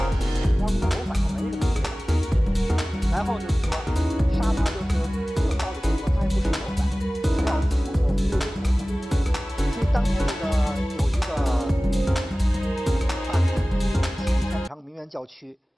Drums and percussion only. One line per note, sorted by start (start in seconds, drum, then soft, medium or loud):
0.12 kick medium
0.12 closed hi-hat medium
0.12 cabasa soft
0.21 open hi-hat loud
0.21 cabasa medium
0.35 closed hi-hat medium
0.35 cabasa soft
0.44 kick loud
0.44 cabasa soft
0.59 high conga medium
0.59 cabasa soft
0.68 open hi-hat loud
0.68 cabasa medium
0.82 kick medium
0.82 closed hi-hat medium
0.82 cabasa soft
0.91 clap loud
0.91 cabasa soft
1.06 high conga medium
1.06 cabasa soft
1.15 cross-stick medium
1.15 open hi-hat loud
1.15 cabasa medium
1.29 closed hi-hat medium
1.29 high conga medium
1.29 cabasa soft
1.38 cabasa soft
1.53 closed hi-hat medium
1.53 cabasa soft
1.61 kick loud
1.61 open hi-hat loud
1.61 cabasa medium
1.76 cross-stick medium
1.76 closed hi-hat medium
1.76 cabasa soft
1.85 clap loud
1.85 cabasa soft
2.00 closed hi-hat medium
2.00 cabasa soft
2.09 open hi-hat loud
2.09 cabasa medium
2.23 closed hi-hat medium
2.23 cabasa soft
2.32 kick loud
2.32 cabasa soft
2.46 high conga medium
2.46 cabasa soft
2.55 open hi-hat loud
2.55 cabasa medium
2.70 closed hi-hat medium
2.70 cabasa soft
2.79 clap loud
2.79 cabasa soft
2.93 high conga medium
2.93 cabasa soft
3.02 open hi-hat medium
3.02 cabasa medium
3.17 closed hi-hat medium
3.17 high conga medium
3.17 cabasa soft
3.26 cabasa soft
3.40 closed hi-hat medium
3.40 cabasa soft
3.49 kick loud
3.49 open hi-hat loud
3.49 cabasa medium
3.64 cross-stick medium
3.64 closed hi-hat medium
3.64 cabasa soft
3.73 clap loud
3.73 cabasa soft
3.87 kick medium
3.87 closed hi-hat soft
3.87 cabasa soft
3.96 open hi-hat loud
3.96 cabasa medium
4.10 closed hi-hat medium
4.10 cabasa soft
4.19 kick loud
4.19 cabasa soft
4.34 high conga medium
4.34 cabasa soft
4.43 open hi-hat loud
4.43 cabasa medium
4.57 kick medium
4.57 closed hi-hat medium
4.57 cabasa soft
4.66 clap loud
4.66 cabasa soft
4.81 high conga medium
4.81 cabasa soft
4.90 cross-stick medium
4.90 open hi-hat medium
4.90 cabasa medium
5.04 closed hi-hat medium
5.04 high conga medium
5.04 cabasa soft
5.13 cabasa soft
5.28 closed hi-hat medium
5.28 cabasa soft
5.37 kick loud
5.37 open hi-hat loud
5.37 cabasa medium
5.51 cross-stick medium
5.51 closed hi-hat medium
5.51 cabasa soft
5.60 clap loud
5.60 cabasa soft
5.75 closed hi-hat medium
5.75 cabasa soft
5.84 open hi-hat medium
5.84 cabasa medium
5.98 closed hi-hat medium
5.98 cabasa soft
6.07 kick loud
6.07 cabasa soft
6.21 high conga medium
6.21 cabasa soft
6.30 open hi-hat loud
6.30 cabasa medium
6.45 closed hi-hat medium
6.45 cabasa soft
6.54 clap loud
6.54 cabasa soft
6.68 high conga medium
6.68 cabasa soft
6.77 open hi-hat medium
6.77 cabasa medium
6.92 closed hi-hat medium
6.92 high conga medium
6.92 cabasa soft
7.01 cabasa soft
7.15 closed hi-hat medium
7.15 cabasa soft
7.24 kick loud
7.24 open hi-hat loud
7.24 cabasa medium
7.39 cross-stick medium
7.39 closed hi-hat medium
7.39 cabasa soft
7.48 clap loud
7.48 cabasa soft
7.62 kick medium
7.62 closed hi-hat medium
7.62 cabasa soft
7.71 open hi-hat medium
7.71 cabasa medium
7.85 closed hi-hat medium
7.85 cabasa soft
7.94 kick loud
7.94 cabasa soft
8.09 high conga medium
8.09 cabasa soft
8.18 open hi-hat loud
8.18 cabasa medium
8.32 kick medium
8.32 closed hi-hat medium
8.32 cabasa soft
8.41 clap loud
8.41 cabasa soft
8.56 high conga medium
8.56 cabasa soft
8.65 cross-stick medium
8.65 open hi-hat medium
8.65 cabasa medium
8.79 closed hi-hat medium
8.79 high conga medium
8.79 cabasa soft
8.88 cabasa soft
9.03 closed hi-hat medium
9.03 cabasa soft
9.11 kick loud
9.11 open hi-hat loud
9.11 cabasa medium
9.26 cross-stick medium
9.26 closed hi-hat medium
9.26 cabasa soft
9.35 clap loud
9.35 cabasa soft
9.49 closed hi-hat medium
9.49 cabasa soft
9.58 open hi-hat medium
9.58 cabasa medium
9.73 closed hi-hat medium
9.73 cabasa soft
9.82 kick loud
9.82 cabasa soft
9.96 high conga medium
9.96 cabasa soft
10.05 open hi-hat loud
10.05 cabasa medium
10.20 closed hi-hat medium
10.20 cabasa soft
10.29 clap loud
10.29 cabasa soft
10.43 high conga medium
10.43 cabasa soft
10.52 open hi-hat medium
10.52 cabasa medium
10.67 closed hi-hat medium
10.67 high conga medium
10.67 cabasa soft
10.76 cabasa soft
10.90 closed hi-hat medium
10.90 cabasa soft
10.99 kick loud
10.99 open hi-hat loud
10.99 cabasa medium
11.14 cross-stick medium
11.14 closed hi-hat medium
11.14 cabasa soft
11.23 clap loud
11.23 cabasa soft
11.37 kick medium
11.37 closed hi-hat medium
11.37 cabasa soft
11.46 open hi-hat medium
11.46 cabasa medium
11.60 closed hi-hat medium
11.60 cabasa soft
11.69 kick loud
11.69 cabasa soft
11.84 high conga medium
11.84 cabasa soft
11.93 open hi-hat loud
11.93 cabasa medium
12.07 kick medium
12.07 closed hi-hat medium
12.07 cabasa soft
12.16 clap loud
12.16 cabasa soft
12.31 high conga medium
12.31 cabasa soft
12.40 open hi-hat loud
12.40 cabasa medium
12.54 closed hi-hat medium
12.54 high conga medium
12.54 cabasa soft
12.63 cabasa soft
12.78 closed hi-hat medium
12.78 cabasa soft
12.86 kick loud
12.86 open hi-hat loud
12.86 cabasa medium
13.01 cross-stick medium
13.01 closed hi-hat medium
13.01 cabasa soft
13.10 clap loud
13.10 cabasa soft
13.24 closed hi-hat medium
13.24 cabasa soft
13.33 open hi-hat loud
13.33 cabasa medium
13.48 closed hi-hat medium
13.48 cabasa soft
13.57 kick loud
13.57 cabasa soft
13.71 high conga medium
13.71 cabasa soft
13.80 open hi-hat loud
13.80 cabasa medium
13.95 kick medium
13.95 closed hi-hat medium
13.95 cabasa soft
14.04 clap loud
14.04 cabasa soft
14.18 closed hi-hat soft
14.18 high conga medium
14.18 cabasa soft
14.27 cross-stick medium
14.27 open hi-hat loud
14.27 cabasa medium
14.42 closed hi-hat medium
14.42 high conga medium
14.42 cabasa soft
14.51 cabasa soft